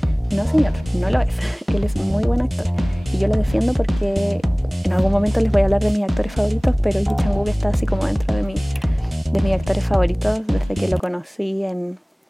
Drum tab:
HH |--o---o---o---o-|xxoxxxoxxxoxxxox|xxoxxxoxxxoxxxox|xxoxxxoxxxoxxxox|
SD |----o-------o---|----o----o--o---|----o-------o---|----o----o--o---|
BD |o---o---o---oo--|o---o---o--oo---|o---o---o---o---|o---o---o--oo---|

HH |xxoxxxoxxxoxxxox|
SD |----o-------o---|
BD |o---o---o---o---|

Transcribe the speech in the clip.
no señor, no lo es, él es muy buen actor, y yo lo defiendo porque en algún momento les voy a hablar de mis actores favoritos, pero Yi Chang-wook está así como dentro de, mi, de mis actores favoritos desde que lo conocí en,